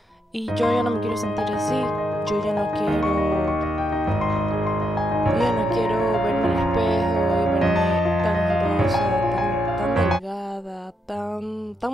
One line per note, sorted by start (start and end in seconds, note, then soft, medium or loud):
0.48 1.64 G#2 medium
0.48 0.72 D#5 medium
0.63 0.87 C6 medium
0.78 1.02 D#5 soft
0.94 1.18 G#4 soft
1.09 1.33 C6 medium
1.23 1.47 D#5 medium
1.38 1.62 G#5 medium
1.53 1.77 D#4 medium
1.53 1.77 D#5 medium
1.68 1.92 D#3 medium
1.68 1.92 G#4 medium
1.83 2.07 C6 soft
1.98 2.22 D#5 medium
2.13 2.36 G#4 soft
2.27 2.51 C6 medium
2.43 2.66 D#5 medium
2.57 2.81 G#5 medium
2.73 2.88 D#4 medium
2.73 2.86 D#5 medium
2.87 4.03 D#2 medium
2.87 3.11 D#5 medium
3.03 3.26 C#6 medium
3.18 3.41 D#5 medium
3.32 3.56 G4 soft
3.48 3.71 C#6 medium
3.63 3.86 D#5 medium
3.78 4.01 G5 medium
3.92 4.07 D#4 soft
3.92 4.06 D#5 medium
4.07 5.22 G#1 medium
4.07 4.31 D#5 medium
4.21 4.45 C6 medium
4.36 4.60 D#5 medium
4.52 4.75 G#4 medium
4.66 4.90 C6 medium
4.82 5.05 D#5 medium
4.97 5.20 G#5 medium
5.11 5.26 D#4 soft
5.11 5.26 D#5 medium
5.26 6.41 A#1 medium
5.26 5.49 C#5 medium
5.40 5.64 A#5 medium
5.56 5.79 C#5 medium
5.70 5.94 F4 medium
5.85 6.09 A#5 medium
6.00 6.23 C#5 medium
6.14 6.38 F5 medium
6.29 6.53 C#4 medium
6.29 6.53 C#5 medium
6.44 6.68 F2 medium
6.44 6.68 F4 medium
6.58 6.82 A#5 medium
6.73 6.97 C#5 medium
6.87 7.11 F4 medium
7.02 7.26 A#5 medium
7.16 7.41 C#5 medium
7.31 7.55 F5 medium
7.46 7.61 C#4 medium
7.46 7.61 C#5 medium
7.61 8.75 F2 medium
7.61 7.85 D#5 medium
7.76 8.00 A5 medium
7.91 8.14 D#5 medium
8.05 8.29 F4 medium
8.20 8.44 A5 medium
8.35 8.58 D#5 medium
8.50 8.73 F5 medium
8.65 8.80 D#4 medium
8.65 8.79 D#5 medium
8.79 9.92 A#1 medium
8.79 9.02 C#5 medium
8.94 9.17 G#5 medium
9.09 9.32 C#5 medium
9.23 9.46 F4 medium
9.38 9.61 G#5 medium
9.52 9.75 C#5 medium
9.68 9.90 F5 medium
9.82 9.96 C#4 medium
9.82 9.94 C#5 medium
9.96 10.20 F2 medium
9.96 10.19 C#5 medium
10.11 10.20 G#5 medium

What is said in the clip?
Y yo ya no me quiero sentir así. Yo ya no quiero... Yo no quiero verme al espejo y verme tan ojerosa, tan, tan delgada, tan, tan